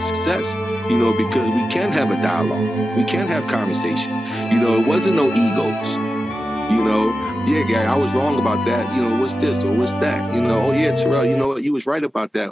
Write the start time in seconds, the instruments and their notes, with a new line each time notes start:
Already playing: cello F2, viola A3, violin A4 C6
0.37 cello G2, viola A3, violin D6
0.84 violin C6
1.28 cello A2, viola C4, violin F4 A5
1.79 violin G5
2.29 violin F5
2.76 violin G5
3.23 viola C4, violin F4 A5
4.33 cello A2, viola E4, violin G4 E6
4.82 viola C#4, violin A4
5.31 cello A2, viola E4, violin G4
5.81 viola C#4, violin A4 C#6
6.28 cello D2, viola D4, violin F#4 D6
6.77 viola C4, violin A4 C6
7.26 cello G2, viola B3, violin F4 B5
7.78 viola D4, violin G4 A5
8.26 cello G2, viola B3, violin F4 B5
8.76 viola D4, violin G4 A5
9.28 cello G2, viola B3, violin F4 D5
9.79 viola D4, violin G4
10.29 cello C3, viola A3, violin A4 E5
10.80 viola A#3, violin A#4
11.29 cello C3, viola A3, violin A4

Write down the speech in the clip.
success, you know, because we can have a dialogue. We can have conversation. You know, it wasn't no egos. You know, yeah, Gary, I was wrong about that. You know, what's this or what's that? You know, oh yeah, Terrell, you know what, you was right about that.